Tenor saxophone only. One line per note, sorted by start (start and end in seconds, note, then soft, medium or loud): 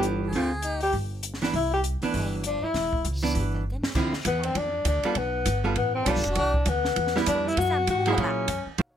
0.64 0.80 D#4 medium
0.83 0.93 G4 loud
1.56 1.72 E4 medium
1.74 1.80 G4 medium
2.47 2.65 D4 medium
2.63 3.05 E4 medium
4.27 4.47 B3 medium
4.45 4.58 C4 medium
4.57 4.86 D4 medium
4.88 5.19 D4 medium
5.17 5.65 B3 medium
5.77 5.94 B3 medium
5.95 6.09 C4 medium
6.08 6.37 D4 medium
6.38 6.70 D4 medium
6.69 7.16 B3 medium
7.28 7.49 D4 medium
7.47 7.60 E4 medium
7.58 7.88 F#4 medium
7.90 8.21 F#4 medium
8.19 8.67 C#4 medium